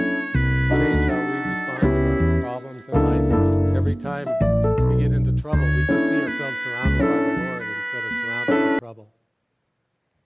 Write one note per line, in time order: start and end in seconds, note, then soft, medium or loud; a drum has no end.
0.00 0.14 C#4 medium
0.00 0.15 D4 medium
0.00 0.15 E4 medium
0.00 0.16 A4 medium
0.00 0.36 C#5 loud
0.19 shaker soft
0.34 0.81 C2 medium
0.34 1.10 B4 loud
0.34 high conga soft
0.34 shaker medium
0.55 shaker soft
0.70 1.76 D4 medium
0.70 1.76 D#4 medium
0.70 1.76 F#4 medium
0.70 1.77 A4 medium
0.70 shaker soft
0.91 1.05 D2 medium
0.91 high conga medium
0.91 shaker soft
1.08 1.79 A4 medium
1.08 low conga medium
1.08 shaker medium
1.29 shaker soft
1.45 low conga medium
1.45 shaker medium
1.66 shaker soft
1.77 2.36 B3 medium
1.77 1.84 D#4 medium
1.82 2.12 C#2 loud
1.82 2.37 C#4 medium
1.82 2.56 E4 medium
1.82 2.37 E4 medium
1.82 2.38 G4 medium
1.82 shaker medium
2.03 shaker soft
2.19 2.37 E2 medium
2.19 shaker soft
2.41 shaker soft
2.57 shaker medium
2.77 shaker soft
2.92 3.32 C#2 medium
2.92 3.28 A#3 medium
2.92 3.29 D4 medium
2.92 3.30 E4 medium
2.92 3.31 A4 medium
2.92 high conga medium
2.92 low conga medium
2.92 shaker soft
3.15 shaker soft
3.29 3.90 F#1 loud
3.29 3.76 A#3 medium
3.29 3.76 D4 medium
3.29 3.77 E4 medium
3.29 3.69 A4 medium
3.29 high conga soft
3.29 shaker medium
3.51 shaker soft
3.67 shaker soft
3.87 high conga medium
3.87 shaker soft
4.04 low conga medium
4.04 shaker medium
4.25 4.41 E5 medium
4.25 shaker soft
4.40 4.71 A1 medium
4.40 4.62 D5 medium
4.40 low conga medium
4.40 shaker soft
4.62 4.99 A4 medium
4.62 shaker soft
4.78 5.38 B1 loud
4.78 shaker medium
5.00 shaker soft
5.15 shaker soft
5.37 shaker soft
5.52 5.83 D2 medium
5.52 6.29 C#5 loud
5.52 shaker medium
5.73 shaker medium
5.89 6.17 C#4 medium
5.89 6.17 D4 medium
5.89 6.18 E4 medium
5.89 6.19 A4 medium
5.89 high conga medium
5.89 low conga medium
5.89 shaker soft
6.11 shaker soft
6.27 7.02 B4 loud
6.27 high conga soft
6.27 shaker medium
6.47 shaker soft
6.63 shaker soft
6.83 6.98 C#2 medium
6.83 high conga medium
6.83 shaker soft
6.99 7.28 C#4 medium
6.99 7.29 D4 medium
6.99 7.29 E4 medium
6.99 7.59 A4 medium
6.99 7.30 A4 medium
6.99 low conga medium
6.99 shaker medium
7.20 shaker soft
7.37 low conga medium
7.37 shaker soft
7.58 8.79 B4 loud
7.58 shaker soft
7.74 shaker medium
7.96 shaker soft
8.11 high conga soft
8.11 shaker medium
8.33 shaker soft
8.48 8.79 C#4 medium
8.48 8.79 D4 medium
8.48 8.79 E4 medium
8.48 8.79 A4 loud
8.48 shaker medium
8.70 shaker medium